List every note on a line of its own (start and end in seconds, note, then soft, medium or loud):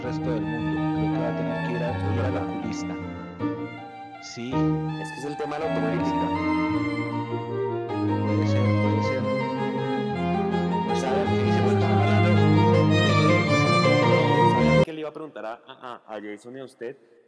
0.02 0.11 D#2 soft
0.02 0.21 D#4 soft
0.02 0.20 A#4 soft
0.02 0.21 G5 medium
0.21 0.30 D#2 soft
0.21 0.39 D#4 soft
0.21 0.39 A#4 soft
0.21 0.29 G5 medium
0.40 0.49 D#2 soft
0.40 0.58 D#4 soft
0.40 0.57 A#4 soft
0.40 0.78 A5 medium
0.58 0.67 D#2 soft
0.58 0.75 D#4 soft
0.58 0.75 A#4 soft
0.76 0.84 D#2 medium
0.76 0.94 D#4 soft
0.76 0.94 A#4 soft
0.76 1.15 G5 medium
0.95 1.03 D#2 medium
0.95 1.13 D#4 soft
0.95 1.13 A#4 soft
1.14 1.89 E2 medium
1.14 1.83 C#4 soft
1.14 1.83 A#4 medium
1.14 1.49 E5 medium
1.49 1.89 A5 medium
1.88 2.27 G2 soft
1.88 2.27 C#4 soft
1.88 2.25 A#4 soft
1.88 2.25 G5 medium
2.25 3.01 F2 soft
2.25 2.63 D4 soft
2.25 2.63 A#4 soft
2.25 2.64 G5 medium
2.63 3.03 D4 soft
2.63 3.03 A#4 soft
2.63 3.20 F5 soft
3.01 3.20 F2 soft
3.01 3.21 C4 soft
3.01 3.21 A4 soft
3.39 3.70 A#2 medium
3.39 3.58 D4 soft
3.39 3.57 A#4 soft
3.39 3.48 D5 medium
3.59 3.79 F5 medium
3.77 4.16 G5 medium
4.14 4.51 F5 medium
4.51 4.80 D#2 medium
4.51 4.68 D#4 soft
4.51 4.69 A#4 soft
4.51 4.70 G5 medium
4.71 4.90 G5 medium
4.88 5.24 A5 medium
5.25 5.64 G5 medium
5.61 5.99 E2 medium
5.61 5.99 C#4 medium
5.61 5.95 A#4 medium
5.61 5.80 E5 medium
5.80 5.88 G5 medium
5.97 6.35 F2 medium
5.97 6.36 D4 medium
5.97 6.34 A#4 medium
5.97 6.37 A#5 medium
6.35 6.72 F2 medium
6.35 6.76 D#4 medium
6.35 6.75 A4 medium
6.35 6.72 C6 medium
6.72 7.68 A#2 soft
6.72 7.11 D4 soft
6.72 7.10 A#4 soft
6.72 7.13 C6 medium
7.11 7.19 D4 soft
7.11 7.69 A#4 soft
7.11 7.70 A#5 medium
7.30 7.38 F4 soft
7.50 7.69 G4 medium
7.70 7.89 F4 soft
7.89 9.05 G#2 medium
7.89 8.10 D#4 soft
7.89 7.97 G#4 medium
7.89 8.07 G#5 medium
8.08 8.30 C4 soft
8.08 8.15 A#4 medium
8.08 8.26 A#5 medium
8.27 8.49 D#4 soft
8.27 8.35 C5 medium
8.27 8.45 C6 medium
8.45 8.66 C4 soft
8.45 8.65 C#5 medium
8.45 8.66 C#6 medium
8.65 8.86 D#4 soft
8.65 8.87 C5 medium
8.65 8.85 C6 medium
8.84 9.02 C4 medium
8.84 9.05 A#4 medium
8.84 9.03 A#5 medium
9.03 10.15 C3 medium
9.03 9.23 C4 soft
9.03 9.22 C5 medium
9.03 9.11 C6 medium
9.21 9.42 G#3 soft
9.21 9.42 C5 medium
9.21 9.41 C6 medium
9.40 9.61 C4 medium
9.40 9.59 A#4 medium
9.40 9.57 A#5 medium
9.58 9.77 G#3 medium
9.58 9.70 G#4 medium
9.58 9.69 G#5 medium
9.68 9.79 A#4 medium
9.68 9.79 A#5 medium
9.77 9.98 C4 medium
9.77 10.15 G#4 medium
9.77 10.15 G#5 medium
9.97 10.14 G#3 medium
10.14 11.27 F2 medium
10.14 10.35 F3 medium
10.14 10.35 F4 medium
10.14 10.23 F5 medium
10.34 10.54 G#3 medium
10.34 10.51 G4 medium
10.34 10.41 G5 medium
10.51 10.73 F3 medium
10.51 10.68 G#4 medium
10.51 10.59 G#5 medium
10.69 10.88 G#3 medium
10.69 10.90 A#4 medium
10.69 10.78 A#5 medium
10.88 11.09 F3 medium
10.88 11.07 G#4 medium
10.88 10.96 G#5 medium
11.06 11.26 G#3 medium
11.06 11.24 G4 medium
11.06 11.13 G5 medium
11.24 13.46 G#2 medium
11.24 11.46 G#3 medium
11.24 11.43 G#4 medium
11.24 11.33 G#5 medium
11.43 11.65 F3 medium
11.43 11.63 G#4 medium
11.43 11.62 G#5 medium
11.62 11.83 G#3 medium
11.62 11.82 G4 medium
11.62 11.83 G5 loud
11.81 12.00 F3 medium
11.81 11.89 F4 medium
11.81 11.93 F5 medium
11.89 12.00 G4 medium
11.89 12.01 G5 medium
11.98 12.19 G#3 medium
11.98 12.35 F4 medium
11.98 12.39 F5 loud
12.18 12.36 F3 medium
12.35 12.57 D#3 medium
12.35 12.43 G#4 loud
12.35 12.55 G#5 loud
12.54 12.76 F3 medium
12.54 12.72 A#4 medium
12.54 12.63 A#5 loud
12.73 12.94 D#3 medium
12.73 12.80 C5 medium
12.73 12.81 C6 loud
12.91 13.10 F3 medium
12.91 13.10 D#5 loud
12.91 13.12 D#6 loud
13.09 13.30 D#3 medium
13.09 13.28 D5 loud
13.09 13.31 D6 loud
13.28 13.47 F3 medium
13.28 13.36 C5 loud
13.28 13.49 C6 loud
13.47 14.56 A#2 medium
13.47 13.67 D3 medium
13.47 13.65 D5 loud
13.47 13.65 D6 loud
13.65 13.86 F3 medium
13.65 13.86 D5 loud
13.65 13.85 D6 loud
13.84 14.04 D3 medium
13.84 14.04 C5 loud
13.84 14.03 C6 loud
14.02 14.20 F3 medium
14.02 14.13 A#4 loud
14.02 14.11 A#5 loud
14.11 14.21 C5 loud
14.11 14.16 C6 loud
14.21 14.41 D3 medium
14.21 14.57 A#4 medium
14.21 14.57 A#5 loud
14.39 14.58 F3 medium
14.58 14.84 D#2 medium
14.58 14.79 A#3 medium
14.58 14.84 C5 loud
14.58 14.84 C6 loud
14.77 14.84 G3 medium